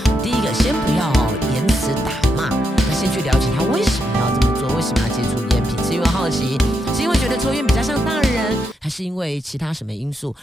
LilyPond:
<<
  \new Staff \with { instrumentName = "Tine electric piano" } { \time 4/4 \key a \minor \tempo 4 = 110 << { r2. e''8 a''8 | r1 | r1 | r1 | } \\ { <a d' e' a'>16 r16 <a d' e' a'>8 r16 <a d' e' a'>8 r16 <a d' e' a'>16 r16 <a d' e' g'>8 r16 <a d' e' a'>8 r16 | <g c' e' g'>16 r16 <g c' e' g'>8 r16 <g c' e' g'>8 r16 <g c' e' g'>16 r16 <g c' e' g'>8 r16 <g c' e' g'>16 <a b d' g'>8~ | <a b d' g'>16 r16 <a b d' e'>8 r16 <a b d' g'>8 r16 <a b d' g'>16 r16 <a b d' g'>8 r16 <a b d' g'>8 r16 | <a c' e' g'>16 r16 <a c' e' g'>8 r16 <a c' e' g'>8 r16 <a c' e' g'>16 r16 <a c' e' g'>8 r16 <a c' e' a'>8 r16 | } >> }
  \new Staff \with { instrumentName = "Analog synth pad" } { \time 4/4 \key a \minor << { <e d'>1 | <e c'>2.~ <e c'>8 b8~ | b1 | c'1 | } \\ { a1 | g2.~ g8 a8~ | a1~ | a1 | } >> }
  \new Staff \with { instrumentName = "Fretless electric bass" } { \clef bass \time 4/4 \key a \minor d,16 r16 d,16 r16 d,16 r16 d,16 r16 d,16 r16 d,16 r16 d,16 r16 b,,16 r16 | c,16 r16 c,16 r16 c,16 r16 c,16 r16 c,16 r16 c,16 r16 c,16 r16 g,,8~ | g,,16 r16 g,,16 r16 g,,16 r16 g,,16 r16 g,,16 r16 g,,16 r16 g,,16 r16 g,,16 r16 | a,,16 r16 a,,16 r16 a,,16 r16 a,,16 r16 a,,16 r16 a,,16 r16 a,,16 r16 c,16 r16 | }
  \new DrumStaff \with { instrumentName = "Drums" } \drummode { \time 4/4 <hh bd>16 hh16 hh16 hh16 <bd sn>16 hh16 hh16 hh16 <hh bd>16 hh16 hh16 hh16 <bd sn>16 hh16 hh16 hh16 | <hh bd>16 hh16 hh16 hh16 <bd sn>16 hh16 hh16 hh16 <hh bd>16 hh16 hh16 hh16 <bd sn>16 hh16 hho16 hh16 | <hh bd>16 hh16 hh16 hh16 <bd sn>16 hh16 hh16 hh16 <hh bd>16 hh16 hh16 hh16 <bd sn>16 hh16 hho16 hh16 | <hh bd>16 hh16 hh16 hh16 <bd sn>16 hh16 hh16 hh16 <hh bd>16 hh16 hh16 hh16 <bd sn>16 hh16 hho16 hh16 | }
>>